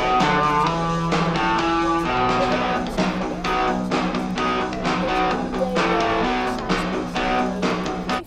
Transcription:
Already playing: B1 B2
0.20 D2 D3, snare, open hi-hat
0.43 open hi-hat
0.66 E2 E3, kick, open hi-hat
0.89 open hi-hat
1.12 snare, open hi-hat
1.35 A1 A2, kick, open hi-hat
1.58 E2 E3, kick, open hi-hat
1.82 open hi-hat
2.05 B1 B2, high tom
2.17 mid tom
2.29 snare
2.41 snare
2.51 B1 B2 F#3 B3, kick, open hi-hat
2.75 A2 B2 F#3, open hi-hat
2.87 kick
2.98 B1 B2 F#3, snare, open hi-hat
3.21 B1 B2 F#3, open hi-hat
3.44 B1 B2 F#3 B3, kick, open hi-hat
3.67 B2 F#3, open hi-hat
3.91 B1 B2 F#3, snare, open hi-hat
4.14 B2 F#3, kick, open hi-hat
4.37 B1 B2 F#3 B3, kick, open hi-hat
4.61 B2 F#3, open hi-hat
4.73 kick
4.84 B1 B2 F#3, snare, open hi-hat
5.08 B2 F#3 B3, open hi-hat
5.31 A1 B2 F#3, kick, open hi-hat
5.54 B1 B2 F#3, open hi-hat
5.76 A1 A2 E3 A3, snare, open hi-hat
6.00 A1 A2 E3 A3, kick, open hi-hat
6.23 B1 B2 F#3 B3, open hi-hat
6.46 A2 B2 F#3, open hi-hat
6.59 kick
6.69 B1 B2 F#3, snare, open hi-hat
6.93 B1 B2 F#3, open hi-hat
7.15 B1 B2 F#3 B3, kick, open hi-hat
7.39 B2 F#3, open hi-hat
7.62 B1 B2 F#3, snare, open hi-hat
7.86 B2 F#3, kick, open hi-hat
8.09 B1 B2 F#3 B3, kick, open hi-hat

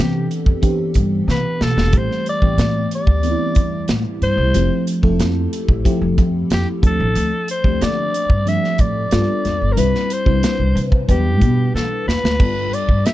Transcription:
Already playing: C3 E3 B3 C4 D4 G4 A4
0.31 closed hi-hat
0.46 F2, kick
0.62 E3 B3 C4 D4 G4, kick, closed hi-hat
0.94 G2, kick, closed hi-hat
1.28 C3 B4, snare
1.61 B2 A4, snare
1.77 E1, snare
1.92 A1 E3 G3 A3 C4 G4, kick, closed hi-hat
1.97 C5
2.11 snare
2.26 D5, closed hi-hat
2.42 A1 E3 A3 B3 C4 G4, kick
2.58 A2, snare, closed hi-hat
2.91 D5, closed hi-hat
3.07 D2, kick
3.23 E3 A3 B3 C4 D4, closed hi-hat
3.31 E4
3.55 E2, kick, closed hi-hat
3.88 A2, snare, closed hi-hat
4.22 G2 C5, closed hi-hat
4.37 C2
4.54 F1 F3 A3 C4 E4 G4, closed hi-hat
4.87 closed hi-hat
5.02 F1 F3 A3 C4 E4 A4, kick
5.19 F2, snare, closed hi-hat
5.53 closed hi-hat
5.68 A1, kick
5.84 F3 A3 C4 E4 G4, kick, closed hi-hat
6.01 F1
6.18 F2, kick, closed hi-hat
6.50 F2 G4, snare, closed hi-hat
6.82 D2 F3 A3 C4 D4 A4, kick, closed hi-hat
6.87 A4
7.00 A1
7.15 D2, closed hi-hat
7.48 C5, closed hi-hat
7.64 D2 F3 A3 C4 D4 G4, kick
7.81 D3 D5, snare, closed hi-hat
8.14 closed hi-hat
8.30 G2, kick
8.46 F3 A3 C4 D4 G4 E5, closed hi-hat
8.64 snare
8.78 A2 D5, kick, closed hi-hat
9.11 G2 G3 B3 D4 F4 A4, snare, closed hi-hat
9.45 F2, snare, closed hi-hat
9.61 G1
9.72 A#4
9.76 C2 G3 C4 D4 E4 B4, closed hi-hat
9.95 snare
10.10 C5, closed hi-hat
10.25 C2 G3 C4 D4 E4 C5, kick
10.43 snare, closed hi-hat
10.59 C2
10.75 C3, closed hi-hat
10.92 kick
11.08 E2 F#3 B3 D4 E4 G4 B4, kick, closed hi-hat
11.14 G3
11.41 B2, kick, closed hi-hat
11.74 E3 A4, snare
12.07 E2 B4, snare
12.24 D2, snare
12.38 G1 G3 B3 D4 F4 A4, kick, crash
12.73 D5, closed hi-hat
12.89 G2, kick
13.06 E5, snare, closed hi-hat

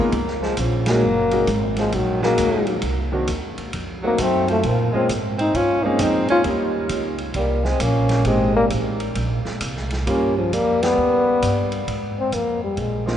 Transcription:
Already playing: D#2 G#3 A#3 B3
0.00 A#3 D#4 F4
0.12 C#2, kick, ride
0.27 snare
0.42 F3 G#3, snare
0.57 A#1 C#3 F3, kick, hi-hat pedal, ride
0.86 F#3 G#3 A#3 C#4 D#4 F#4, snare, ride
1.03 F#1
1.31 G#3 A#3 C#4 D#4 F#4, ride
1.47 G#1, kick, hi-hat pedal, ride
1.76 F3 G#3, snare, ride
1.92 A#1 D#3 F#3, kick, ride
2.22 F#3 G#3 A#3 C#4 D#4 F#4, snare
2.38 D#2, kick, hi-hat pedal, ride
2.67 ride
2.82 C2, kick, ride
3.12 D#3 A#3 C4 D4 F#4
3.27 D#2, kick, hi-hat pedal, ride
3.58 muted upright bass stroke, ride
3.73 F2, kick, ride
4.02 F#3 A3 A#3 C4 D#4 F#4
4.18 F#2 A3 C4, kick, hi-hat pedal, ride
4.48 F3 A3, ride
4.63 A#2 F3, kick, ride
4.68 A#3
4.92 G#3 A#3 C4 C#4 F4, muted upright bass stroke
4.96 C4
5.09 G#2, kick, hi-hat pedal, ride
5.38 C4 D#4, ride
5.54 G2 C#4 F4, kick, ride
5.83 G#3 A#3 C4 C#4 D#4
5.99 F2 C4, kick, hi-hat pedal, ride
6.03 D#4
6.28 C#4 F4, muted upright bass stroke, ride
6.44 D#2 G3 A#3 C#4 D#4 F4, kick, ride
6.89 C#2, kick, hi-hat pedal, ride
7.18 ride
7.34 C2 G3, kick, ride
7.38 A#3
7.64 G#3 C4, snare
7.80 A#1 A#3 C#4, kick, hi-hat pedal, ride
8.09 snare, ride
8.25 G#1 G#3 A#3 C4 D#4 G4, kick, ride
8.56 G3 A#3
8.70 A1, kick, hi-hat pedal, ride
9.00 ride
9.15 A#1, kick, ride
9.45 muted upright bass stroke, snare
9.61 C2, kick, hi-hat pedal, ride
9.77 snare
9.90 snare, ride
10.07 G2 G3 A#3 C#4 F4 G4, kick, ride
10.36 C#3 F3
10.52 F2 G3 A#3, kick, hi-hat pedal, ride
10.82 G3 B3, snare, ride
10.97 D#2
11.42 G2, kick, hi-hat pedal, ride
11.72 ride
11.88 G#2, kick, ride
12.20 C4
12.32 F2 A#3, kick, hi-hat pedal, ride
12.64 G3
12.77 A#1 G#3, kick, ride
13.06 A#3 C4 D#4 F4, snare

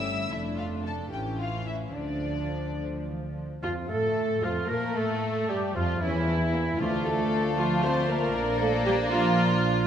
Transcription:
Already playing: G1 G2 G3 A3 C#4 E4 E5 E6
0.31 F1 F2 A3 D4 E4 E5
0.57 F4 F5
0.86 A4 A5
1.11 A1 A2 E3 C#4 G4 G5
1.39 F4 F5
1.66 E4 E5
1.94 D2 D3 F3 D4 D5
2.78 D3
3.06 E3
3.35 F3
3.61 F2 F3 F4
3.89 A2 A3 A4
4.42 F2 F3 A3 F4
4.68 A#2 A#3 A#4
4.94 A2 A3 A4
5.47 G2 G3 G4
5.74 F2 F3 F4
6.00 E2 E3 C#4 E4
6.28 A3
6.52 A#3
6.78 D2 D3 F3 A3 F4 D5 F5 A5
7.05 A3 A4
7.56 F3 A3 F4
7.83 C4 C5
8.09 A#3 A#4
8.34 A#1 A#3 D4 D5 A#5
8.61 A3 A4
8.86 G3 G4
9.10 F3 A#3 D4 F4

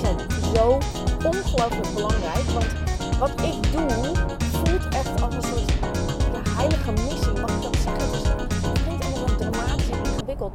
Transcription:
0.04 E2 F#3 B3 D#4 E4 G#4, kick, closed hi-hat, tambourine, high conga, cabasa
0.18 D#4, closed hi-hat, tambourine
0.29 E2 B3, open hi-hat, low conga, cabasa
0.43 F#3 B3 D#4 E4 G#4, closed hi-hat, tambourine, high conga, low conga, cabasa
0.55 E4, kick, snare, closed hi-hat, tambourine, cabasa
0.69 E4, tambourine
0.81 B1 G#4, kick, snare, open hi-hat, cabasa
0.94 F#3 B3 E4 G#4 D#5, closed hi-hat, tambourine, high conga, cabasa
1.07 B3, kick, closed hi-hat, tambourine, cabasa
1.20 E2 D#4, closed hi-hat, tambourine
1.32 B3, open hi-hat, high conga, cabasa
1.46 E1, kick, closed hi-hat, tambourine, cabasa
1.58 snare, closed hi-hat, tambourine, cabasa
1.71 E3 F#3 B3 D#4 G#4 B4, closed hi-hat, tambourine, high conga
1.84 E4, open hi-hat, cabasa
1.97 E3, closed hi-hat, tambourine, cabasa
2.09 D#2 F#3 C#4 D#4 F4 A#4, kick, closed hi-hat, tambourine, crash, high conga, cabasa
2.23 C#4, tambourine
2.35 D#2 A#3, open hi-hat, low conga, cabasa
2.47 F#3 C#4 D#4 F4 A#4, closed hi-hat, tambourine, high conga, low conga, cabasa
2.61 D#4, kick, snare, closed hi-hat, tambourine, cabasa
2.75 D#4, tambourine
2.87 C#2 F#4, kick, open hi-hat, cabasa
2.99 F#3 C#4 D#4 A#4 F5, closed hi-hat, tambourine, high conga, cabasa
3.12 A#1 A#3, kick, closed hi-hat, tambourine, cabasa
3.26 C#4, closed hi-hat, tambourine
3.38 D#2 F#3 A#3 C#4 D#4 G#4 F5, open hi-hat, high conga, cabasa
3.52 muted fingered electric bass stroke, tambourine, cabasa
3.64 A#1, kick, snare, closed hi-hat, tambourine, cabasa
3.77 F#3 C#4 D#4 F#4 A#4 F5, closed hi-hat, tambourine, high conga
3.89 A#1 D#4, open hi-hat, cabasa
4.03 D#3, tambourine, cabasa
4.15 D#2 F#3 C#4 D#4 F4 A#4, kick, closed hi-hat, tambourine, high conga, cabasa
4.29 C#4, tambourine
4.40 D#2 A#3, open hi-hat, low conga, cabasa
4.53 F#3 C#4 D#4 F4 A#4, closed hi-hat, tambourine, high conga, low conga, cabasa
4.66 D#4, kick, snare, closed hi-hat, tambourine, cabasa
4.80 D#4, tambourine
4.92 C#2 F#4, snare, open hi-hat, cabasa
5.05 F#3 C#4 D#4 A#4 F5, closed hi-hat, tambourine, high conga, cabasa
5.18 A#3, kick, closed hi-hat, tambourine, cabasa
5.31 D#2 C#4, closed hi-hat, tambourine
5.43 F#3 A#3 C#4 D#4 G#4 F5, open hi-hat, high conga, cabasa
5.56 A#1, kick, tambourine, cabasa
5.68 A#1, kick, snare, closed hi-hat, tambourine, cabasa
5.82 G#3 C#4 D#4 F4 F#4 B4, closed hi-hat, tambourine, high conga
5.94 F2 C#4, open hi-hat, cabasa
6.08 C#3, tambourine, cabasa
6.20 F2 G#3 C#4 D#4 F4 B4, kick, closed hi-hat, tambourine, high conga, cabasa
6.34 B3, tambourine
6.46 F2 G#3, open hi-hat, low conga, cabasa
6.58 G#3 C#4 D#4 F4 B4, closed hi-hat, tambourine, high conga, low conga, cabasa
6.71 C#4, kick, snare, closed hi-hat, tambourine, cabasa
6.85 C#4, tambourine
6.97 D#2 F4, kick, open hi-hat, cabasa
7.10 G#3 C#4 D#4 F4 B4, closed hi-hat, tambourine, high conga, cabasa
7.22 F1 G#3, kick, closed hi-hat, tambourine, cabasa
7.36 B3, closed hi-hat, tambourine
7.47 F2 G#3 C#4 D#4 F4 A#4, open hi-hat, high conga, cabasa
7.61 muted fingered electric bass stroke, tambourine, cabasa
7.74 C#2, kick, snare, closed hi-hat, tambourine, cabasa
7.87 G#3 C#4 D#4 F4 B4, closed hi-hat, tambourine, high conga
8.00 F1 C#4, open hi-hat, cabasa
8.13 C#3, tambourine, cabasa
8.25 F2 G#3 C#4 D#4 F4 B4, kick, closed hi-hat, tambourine, high conga, cabasa
8.39 B3, tambourine
8.50 F2 G#3, open hi-hat, low conga, cabasa
8.63 G#3 C#4 D#4 F4 B4, closed hi-hat, tambourine, high conga, low conga, cabasa
8.76 C#4, kick, snare, closed hi-hat, tambourine, cabasa
8.90 C#4, tambourine
9.02 D#2 F4, snare, open hi-hat, cabasa
9.15 G#3 C#4 D#4 F4 B4, closed hi-hat, tambourine, high conga, cabasa
9.28 G#3, kick, closed hi-hat, tambourine, cabasa
9.41 F2 B3, closed hi-hat, tambourine
9.53 G#3 C#4 D#4 F4 A#4, open hi-hat, high conga, cabasa
9.67 C#2, kick, closed hi-hat, tambourine, cabasa
9.79 kick, snare, closed hi-hat, tambourine, cabasa
9.92 F2 G#3 C#4 D#4 F4 B4, closed hi-hat, tambourine, high conga
10.04 F1 C#4, open hi-hat, cabasa

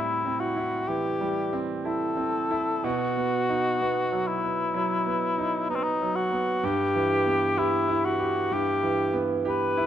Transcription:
Already playing: A2 G3 C4 E4
0.25 C4
0.40 F#4
0.57 E4
0.88 E3 G4
1.21 G3
1.53 C4
1.85 E4 A4
2.17 C4
2.51 E4
2.84 B2 F#4
3.17 B3
3.49 D#4
3.81 B3
4.12 F#3
4.27 E4
4.43 B3
4.74 F#3
5.06 B3
5.38 D#4
5.69 B3 D#4
5.76 C4
5.83 D#4
6.02 F#3
6.15 F#4
6.32 B3
6.63 G2 G4
6.95 E3
7.26 B3
7.57 E4 G4
7.88 E4
8.05 F#4
8.19 G4
8.51 G2 G4
8.83 E3
9.13 B3
9.45 G4
9.49 B4
9.77 E4

